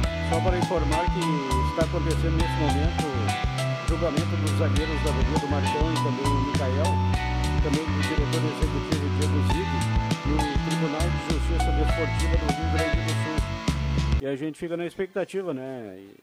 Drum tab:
HH |x-x-x-x-x-x-x-x-|x-x-x-x-x-x-x-x-|x-x-x-x-x-x-x-x-|x-x-x-x-x-x-x-x-|
SD |----o-------o---|----o--o----o---|----o-------o---|----o-------o---|
FT |----------------|----------------|----------------|----------------|
BD |o--o---o--------|o--o---o--o-----|o--o---o--------|o--o---o--o-----|

HH |x-x-x-x-x-x-x-x-|x-x-x-x-x-x-x---|
SD |----o--o----o---|----o-------o-o-|
FT |----------------|---------------o|
BD |o--o---o--------|o--o---o--o-----|